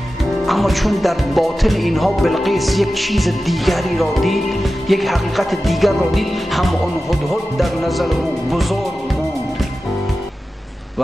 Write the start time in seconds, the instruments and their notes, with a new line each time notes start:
Already playing: fingered electric bass B1, grand piano F3 C4 D4 A#4, string section F4 D5 A#5 C6
0.08 closed hi-hat
0.18 fingered electric bass C2, grand piano E3 C4 D4 G4, kick, closed hi-hat
0.25 grand piano F3
0.33 closed hi-hat
0.44 closed hi-hat
0.57 fingered electric bass A#1, closed hi-hat
0.69 fingered electric bass D2, kick, snare
0.81 closed hi-hat
0.93 closed hi-hat
1.07 closed hi-hat
1.19 fingered electric bass C2, kick, closed hi-hat
1.32 closed hi-hat
1.43 closed hi-hat
1.57 closed hi-hat
1.68 fingered electric bass A1, kick, snare
1.82 closed hi-hat
1.93 fingered electric bass G#1, grand piano F3 C4 D4 A#4, open hi-hat
2.07 closed hi-hat
2.17 fingered electric bass A1, grand piano G3 C4 E4 G#4, string section G4 E5 A5, kick, closed hi-hat
2.26 grand piano A4
2.32 closed hi-hat
2.43 closed hi-hat
2.56 fingered electric bass C2, closed hi-hat
2.68 fingered electric bass A1, kick, snare
2.81 closed hi-hat
2.93 closed hi-hat
3.06 closed hi-hat
3.18 fingered electric bass A2, kick, closed hi-hat
3.31 closed hi-hat
3.43 closed hi-hat
3.56 fingered electric bass A1, closed hi-hat
3.67 fingered electric bass C2, kick, snare
3.82 closed hi-hat
3.92 fingered electric bass G#1, open hi-hat
4.06 closed hi-hat
4.15 fingered electric bass A1, grand piano G3 C4 E4 A4, kick, closed hi-hat
4.30 closed hi-hat
4.41 closed hi-hat
4.53 fingered electric bass G1, closed hi-hat
4.65 fingered electric bass C2, kick, snare
4.79 closed hi-hat
4.90 closed hi-hat
5.04 closed hi-hat
5.15 fingered electric bass A1, kick, closed hi-hat
5.28 closed hi-hat
5.40 grand piano G4 C5, closed hi-hat
5.54 closed hi-hat
5.64 fingered electric bass G1, grand piano A4 E5, kick, snare
5.79 closed hi-hat
5.88 fingered electric bass D2, grand piano E3 C4 E4 G4, string section F3 G5, open hi-hat
5.94 grand piano F3
6.03 closed hi-hat
6.14 kick, closed hi-hat
6.27 closed hi-hat
6.39 closed hi-hat
6.52 fingered electric bass D2, closed hi-hat
6.63 fingered electric bass F2, kick, snare
6.76 closed hi-hat
6.88 closed hi-hat
7.01 closed hi-hat
7.13 fingered electric bass D3, kick, closed hi-hat
7.26 closed hi-hat
7.38 closed hi-hat
7.51 fingered electric bass C3, closed hi-hat
7.62 fingered electric bass C2, kick, snare
7.76 closed hi-hat
7.85 fingered electric bass C#2, grand piano F3 C4 E4 G4, open hi-hat
8.01 closed hi-hat
8.12 fingered electric bass D2, kick, closed hi-hat
8.25 closed hi-hat
8.36 closed hi-hat
8.49 fingered electric bass C2, closed hi-hat
8.61 fingered electric bass A1, kick, snare
8.73 closed hi-hat
8.85 closed hi-hat
8.98 closed hi-hat
9.10 fingered electric bass D2, kick, closed hi-hat
9.24 closed hi-hat
9.35 closed hi-hat
9.49 closed hi-hat
9.60 fingered electric bass C2, kick, snare
9.74 closed hi-hat
9.83 fingered electric bass G1, grand piano G3 B3 F4 A4, string section A4 F5 B5, open hi-hat
9.98 closed hi-hat
10.09 kick, closed hi-hat
10.22 closed hi-hat